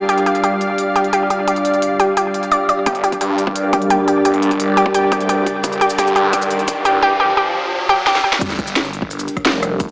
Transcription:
Already playing: analog synth pad G3 D4 G4, ambient pad G4 D5 F5
0.09 synth arpeggio sound G4, analog synth pad D5, closed hi-hat
0.18 closed hi-hat
0.26 synth arpeggio sound G4, closed hi-hat
0.35 closed hi-hat
0.44 synth arpeggio sound G4, closed hi-hat
0.61 closed hi-hat
0.78 closed hi-hat
0.96 synth arpeggio sound G4, closed hi-hat
1.04 closed hi-hat
1.13 synth arpeggio sound G4, closed hi-hat
1.30 synth arpeggio sound G4, closed hi-hat
1.48 synth arpeggio sound G4, closed hi-hat
1.56 closed hi-hat
1.65 closed hi-hat
1.74 closed hi-hat
1.82 closed hi-hat
2.00 synth arpeggio sound G4, closed hi-hat
2.17 synth arpeggio sound G4, closed hi-hat
2.34 closed hi-hat
2.43 closed hi-hat
2.52 synth arpeggio sound D5, closed hi-hat
2.69 synth arpeggio sound D5, closed hi-hat
2.86 detuned saw bass G1, analog synth pad G3 D4 G4 A#4, ambient pad G4 D5, synth arpeggio sound G4, kick, closed hi-hat, riser
2.95 closed hi-hat
3.04 synth arpeggio sound G4, closed hi-hat
3.12 kick, closed hi-hat
3.21 detuned saw bass G2, synth arpeggio sound G4, ambient pad G5, closed hi-hat
3.38 closed hi-hat
3.47 kick
3.56 closed hi-hat
3.73 synth arpeggio sound G4, kick, closed hi-hat
3.82 closed hi-hat
3.90 synth arpeggio sound G4, closed hi-hat
4.08 synth arpeggio sound G4, closed hi-hat
4.25 detuned saw bass G1, synth arpeggio sound G4, closed hi-hat
4.34 closed hi-hat
4.42 closed hi-hat
4.51 kick, closed hi-hat
4.60 closed hi-hat
4.77 synth arpeggio sound G4, closed hi-hat
4.86 kick
4.94 synth arpeggio sound G4, closed hi-hat
5.12 detuned saw bass D2, synth arpeggio sound G4, kick, closed hi-hat
5.20 closed hi-hat
5.29 synth arpeggio sound G4, closed hi-hat
5.46 kick, closed hi-hat
5.64 detuned saw bass G1, kick, closed hi-hat, cabasa
5.72 closed hi-hat, cabasa
5.81 synth arpeggio sound G4, closed hi-hat
5.90 closed hi-hat, cabasa
5.98 detuned saw bass G2, synth arpeggio sound G4, kick, closed hi-hat, cabasa
6.07 cabasa
6.16 synth arpeggio sound G4, closed hi-hat
6.33 synth arpeggio sound G4, kick, closed hi-hat, cabasa
6.42 cabasa
6.51 closed hi-hat, cabasa
6.59 closed hi-hat
6.68 kick, closed hi-hat, cabasa
6.85 detuned saw bass G1, synth arpeggio sound G4, closed hi-hat, cabasa
7.03 synth arpeggio sound G4
7.20 synth arpeggio sound G4
7.37 synth arpeggio sound G4
7.89 synth arpeggio sound G4
8.07 synth arpeggio sound G4, snare
8.15 snare
8.24 synth arpeggio sound G4
8.33 snare
8.41 detuned saw bass G1, analog synth pad G3 D4 G4 A#4, kick, closed hi-hat, crash, sub drop, cabasa
8.50 snare, closed hi-hat, cabasa
8.59 ambient pad G5, kick, closed hi-hat
8.67 closed hi-hat, cabasa
8.76 snare, closed hi-hat, cabasa
8.85 cross-stick, cabasa
8.93 detuned saw bass G1, closed hi-hat
9.02 kick
9.11 closed hi-hat, cabasa
9.19 closed hi-hat, cabasa
9.28 closed hi-hat, cabasa
9.37 kick, cross-stick, closed hi-hat
9.45 detuned saw bass F1, snare, closed hi-hat, cabasa
9.63 cross-stick, closed hi-hat, cabasa
9.80 kick, closed hi-hat, cabasa

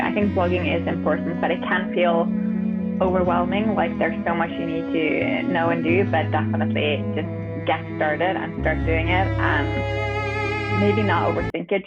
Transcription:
Already playing: grand piano E2 B2 E4 G#4 B4 E5, cello E4
0.20 grand piano F#2, cello D#4
0.43 grand piano F#3
0.67 cello C#4, grand piano B4
0.89 grand piano F#3
1.13 cello B3, grand piano D#5
1.38 grand piano B5
1.62 cello A3, grand piano D#5
1.85 grand piano B4
2.08 grand piano F#3
2.31 grand piano B4
2.54 grand piano F#3
2.79 grand piano B4
3.02 grand piano E2, cello G#3
3.25 grand piano B2
3.50 grand piano E4
3.75 grand piano B4
4.00 grand piano E5
4.27 grand piano B4
4.50 cello C#4, grand piano E5
4.73 grand piano B4
4.96 grand piano E4
5.21 grand piano B2
5.41 grand piano E4
5.65 grand piano B2
5.87 grand piano G#2, cello B3
6.10 grand piano G#3
6.33 cello A3, grand piano E4
6.54 grand piano B4
6.78 cello G#3, grand piano E5
7.01 grand piano B4
7.22 cello E3, grand piano E5
7.45 grand piano B4
7.67 grand piano E4
7.90 grand piano G#3
8.11 grand piano E4
8.34 grand piano G#3
8.57 grand piano C#2, cello C#4
8.81 grand piano G#2
9.04 grand piano E4, cello E4
9.27 grand piano C#5
9.50 cello G#4, grand piano E5
9.74 grand piano C#5
9.97 grand piano E5
10.21 grand piano C#5
10.44 grand piano E4
10.69 grand piano G#2
10.92 grand piano E4
11.16 grand piano G#2
11.39 grand piano A1, cello A4

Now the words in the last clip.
I think blogging is important, but it can feel overwhelming. Like there's so much you need to know and do, but definitely just get started and start doing it and maybe not overthink it.